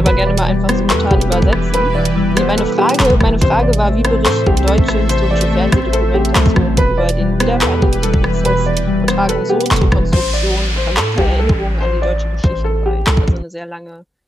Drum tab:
CC |--------------------------------|--------------------------------|--------------------------------|--------------------------------|
HH |x-----x-----x---x-----x-x-------|x-----x-----x---x-----xxxx------|x-----x-----x---x-----x-x-------|x-----x-----x---x-----x-x-------|
CP |----------------x---------------|------------------------x-------|----------------x---------------|------------------------x-------|
SD |------------r---------------r---|------------r---------------r---|------------r---------------r---|------------r---------------r---|
BD |o-------------------o-----o-----|--------------------------o-o---|o-------------------o-----o-----|------------o-------------o-o---|

CC |--------------------------------|--------------------------------|x-------------------------------|--------------------------------|
HH |x-----x-----x---x-----x-x-------|x-----x-----x---x-----xxxx------|--------------------------------|--------------------------------|
CP |----------------x---------------|------------------------x-------|----------------x---------------|------------------------x-------|
SD |------------r---------------r---|------------r---------------r---|--------------------------------|--------------------------------|
BD |o-------------------o-----o-----|--------------------------o-o---|o-------------------o-----o-----|------------o-------------o-o---|